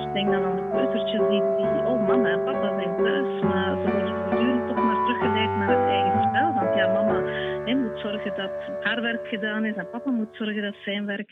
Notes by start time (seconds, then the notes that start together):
Already playing: D2 F#5
0.26 G3 G4 C#5
0.71 G3 G4 C#5 E5
1.18 G3 G4 C#5
1.63 D2
2.08 G3 G4 C#5
2.53 G3 G4 C#5
2.98 G3 G4 C#5
3.42 F#2 D5
3.87 A3 F#4 D5
4.31 A3 F#4 D5
4.75 A3 F#4 D5 B5
5.21 G2 A5
5.67 B3 E4 B4 G5
6.13 A2
6.61 C#4 E4 A4 E5
7.07 D2 D4 F#4 A4
7.13 D5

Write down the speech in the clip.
Ik denk dan aan de peutertjes die, die, oh mama en papa zijn thuis, maar ze worden voortdurend toch maar teruggeleid naar het eigen spel. Want ja, mama hè, moet zorgen dat haar werk gedaan is en papa moet zorgen dat zijn werk